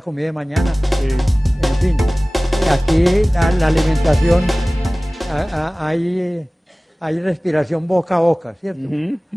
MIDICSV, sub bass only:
0, 0, Header, 1, 2, 480
1, 0, Start_track
1, 0, Key_signature, -2, "minor"
1, 0, Tempo, 357143
1, 757, Time_signature, 4, 2, 24, 8
1, 10917, End_track
2, 0, Start_track
2, 0, Title_t, "Sub bass"
2, 0, Program_c, 0, 38
2, 755, Note_on_c, 0, 31, 97
2, 3021, Note_off_c, 0, 31, 0
2, 3154, Note_on_c, 0, 29, 100
2, 3857, Note_off_c, 0, 29, 0
2, 3876, Note_on_c, 0, 31, 100
2, 4338, Note_off_c, 0, 31, 0
2, 4354, Note_on_c, 0, 31, 78
2, 4572, Note_off_c, 0, 31, 0
2, 4594, Note_on_c, 0, 31, 99
2, 6860, Note_off_c, 0, 31, 0
2, 6997, Note_on_c, 0, 29, 101
2, 7698, Note_off_c, 0, 29, 0
2, 7717, Note_on_c, 0, 31, 100
2, 8179, Note_off_c, 0, 31, 0
2, 8197, Note_on_c, 0, 31, 80
2, 8414, Note_off_c, 0, 31, 0
2, 10917, End_track
0, 0, End_of_file